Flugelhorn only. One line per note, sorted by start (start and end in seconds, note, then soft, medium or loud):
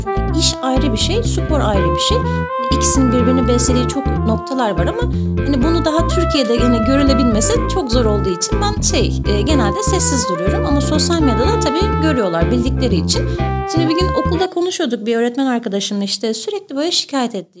0.06 0.33 G4 medium
0.31 1.26 E4 medium
1.75 2.19 C5 loud
2.24 2.51 B4 loud
2.49 2.99 C5 loud
2.97 3.69 A4 medium
3.70 3.95 A4 medium
3.94 4.19 G4 medium
4.18 5.14 F4 medium
5.63 5.89 A4 medium
5.87 6.12 C5 medium
6.11 6.37 E5 loud
6.36 6.59 D5 medium
6.59 7.04 E5 loud
7.08 7.34 E5 loud
7.32 7.58 D5 loud
7.57 7.80 C5 medium
7.81 8.73 A4 medium
9.51 10.00 C5 medium
9.99 10.25 B4 loud
10.23 10.37 C5 medium
10.36 10.95 D5 medium
11.21 12.86 A4 loud
13.39 13.90 G4 medium
13.88 14.30 C5 loud
14.31 14.39 A#4 medium
14.37 14.46 B4 loud